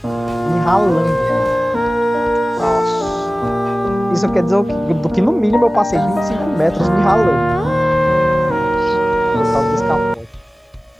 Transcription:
X:1
M:4/4
L:1/16
Q:1/4=71
K:Bb
V:1 name="Flugelhorn"
F4 c4 B4 A2 G2- | G6 z8 z2 | F4 c4 B4 A2 B2 |]
V:2 name="Grand piano"
z16 | z8 z2 b g f e d2 | z16 |]
V:3 name="Grand piano" clef=bass
B,,2 F,2 B,2 D2 B,2 D2 F,2 D2 | B,,2 G,2 B,2 D2 B,2 D2 G,2 D2 | E,,2 B,,2 E,2 _G,2 E,2 G,2 B,,2 G,2 |]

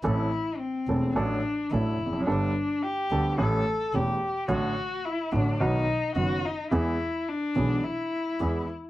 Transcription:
X:1
M:4/4
L:1/16
Q:1/4=108
K:Ador
V:1 name="Cello"
E4 C4 D4 E4 | D4 G4 A4 G4 | F4 E2 D2 ^D4 F2 D2 | E4 D4 E6 z2 |]
V:2 name="Upright piano" clef=bass
[A,,,A,,E,A,CA]2 z4 [E,,,E,,E,A,CA]2 [A,,,A,,F,A,DA]2 z2 [A,,,A,,F,A,DA]2 z/2 E,,/2 =F,,/2 ^F,,/2 | [G,,,G,,G,B,DA]2 z4 [D,,D,G,B,DA]2 [A,,,A,,E,A,^CG]2 z2 [E,,,E,,E,A,CG]2 z2 | [A,,,A,,D,F,A,F]2 z4 [A,,,A,,D,F,A,F]2 [B,,,B,,^D,F,B,F]2 z2 [F,,,F,,D,F,B,F]2 z2 | [E,,E,^G,B,^G]2 z4 [B,,,B,,E,G,B,G]2 z4 [E,,E,G,B,G]2 z2 |]
V:3 name="Double bass" clef=bass
A,,,2 z4 E,,,2 A,,,2 z2 A,,,2 =F,,,2 | G,,,2 z4 D,,2 A,,,2 z2 E,,,2 z2 | A,,,2 z4 A,,,2 B,,,2 z2 F,,,2 z2 | E,,2 z4 B,,,2 z4 E,,2 z2 |]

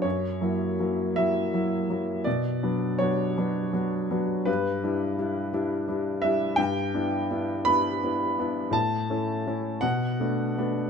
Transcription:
X:1
M:6/8
L:1/8
Q:3/8=55
K:Glyd
V:1 name="Upright piano"
c3 e3 | d2 c4 | B3 z2 e | [K:Edor] g3 b3 |
a3 f3 |]
V:2 name="Upright piano"
F,, [F,^A,E] [F,A,E] [F,A,E] [F,A,E] [F,A,E] | B,, [F,B,D] [F,B,D] [F,B,D] [F,B,D] [F,B,D] | G,, [G,DE] [G,DE] [G,DE] [G,DE] [G,DE] | [K:Edor] G,, [B,DE] [B,DE] [B,DE] [B,DE] [B,DE] |
A,, [A,CE] [A,CE] B,, [A,B,D] [A,B,D] |]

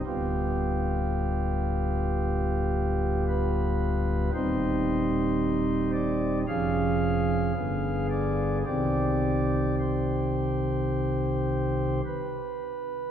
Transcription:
X:1
M:4/4
L:1/8
Q:1/4=56
K:Cm
V:1 name="Pipe organ"
G6 =B2 | c3 d f3 d | d2 c4 =B2 |]
V:2 name="Pipe organ" clef=bass
[D,,,D,,G,=B,F]8 | [E,,,E,,G,CE]4 [F,,,F,,F,_DA]2 [G,,,G,,=D,=B,A]2 | [C,,C,E,CG]6 z2 |]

